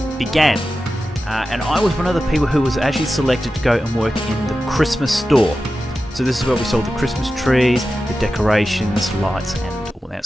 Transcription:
Already playing: F#1 C#3 F#3 A#3 C4 F4 F#4
0.10 closed hi-hat
0.26 A#3, closed hi-hat
0.41 closed hi-hat
0.56 snare, closed hi-hat
0.70 closed hi-hat
0.86 mid tom, open hi-hat
1.01 closed hi-hat
1.16 G#1 D#3 G#3 C4 F#4 G#4, kick, closed hi-hat
1.31 closed hi-hat
1.45 closed hi-hat
1.61 snare, closed hi-hat, mid tom
1.75 G#3, snare, closed hi-hat
1.91 closed hi-hat, mid tom
2.05 C4, closed hi-hat
2.21 closed hi-hat
2.35 C4, kick, closed hi-hat
2.51 closed hi-hat
2.65 kick, closed hi-hat
2.82 closed hi-hat
2.96 snare, closed hi-hat
3.11 closed hi-hat
3.25 open hi-hat
3.41 closed hi-hat
3.56 C#2 C#3 A#3 F4, kick, closed hi-hat
3.71 closed hi-hat
3.86 closed hi-hat
4.01 closed hi-hat
4.16 G#3, snare, closed hi-hat
4.31 closed hi-hat, mid tom
4.46 C4
4.61 closed hi-hat
4.75 A#3, kick, closed hi-hat
4.91 closed hi-hat
5.06 G#3, closed hi-hat
5.20 closed hi-hat
5.36 snare, closed hi-hat
5.51 closed hi-hat
5.65 mid tom, open hi-hat
5.81 closed hi-hat
5.95 A#4, kick, closed hi-hat
6.11 closed hi-hat
6.25 closed hi-hat
6.41 snare, closed hi-hat, mid tom
6.56 G#3, snare, closed hi-hat
6.71 closed hi-hat
6.86 A#3
7.01 closed hi-hat
7.15 C4, kick, closed hi-hat
7.31 closed hi-hat
7.45 A#3, kick, closed hi-hat
7.61 closed hi-hat
7.76 G#3, snare, closed hi-hat
7.91 closed hi-hat
8.06 A#3, open hi-hat
8.21 closed hi-hat
8.36 F#1 F#3 G#3 F#4, kick, closed hi-hat
8.50 closed hi-hat
8.65 F#3, closed hi-hat
8.81 closed hi-hat
8.96 snare, closed hi-hat
9.11 closed hi-hat, mid tom
9.40 closed hi-hat
9.55 A#3, kick, closed hi-hat
9.70 closed hi-hat
9.85 closed hi-hat

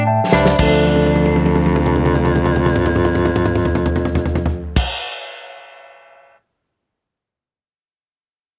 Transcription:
Already playing: A2
0.07 E5 G5 A5
0.32 C#2 G2 D4 C5 E5 B5, snare
0.46 snare
0.58 D2 F2 F3 D4 A4, kick, crash
0.86 high tom
0.96 high tom
1.06 high tom
1.16 high tom
1.26 high tom
1.36 high tom
1.46 high tom
1.55 high tom
1.66 high tom
1.76 high tom
1.86 mid tom
1.96 mid tom
2.06 mid tom
2.15 mid tom
2.25 mid tom
2.36 mid tom
2.46 mid tom
2.56 mid tom
2.66 mid tom
2.76 mid tom
2.86 mid tom
2.96 mid tom
3.05 mid tom
3.15 mid tom
3.25 mid tom
3.36 mid tom
3.46 mid tom
3.55 mid tom
3.65 floor tom
3.75 floor tom
3.86 floor tom
3.96 floor tom
4.05 floor tom
4.15 floor tom
4.26 floor tom
4.35 floor tom
4.46 floor tom
4.76 kick, crash

